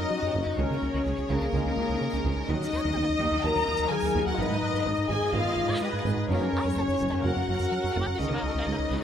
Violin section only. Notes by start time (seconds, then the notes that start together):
Already playing: D#5
0.58 C#5
1.29 A#4
2.49 D#5
3.44 A#5
3.90 G#5
4.26 F#5
4.38 D#5
5.09 G#5
5.34 F5
5.81 D#5
6.30 C#5
7.24 F#5
8.20 D#5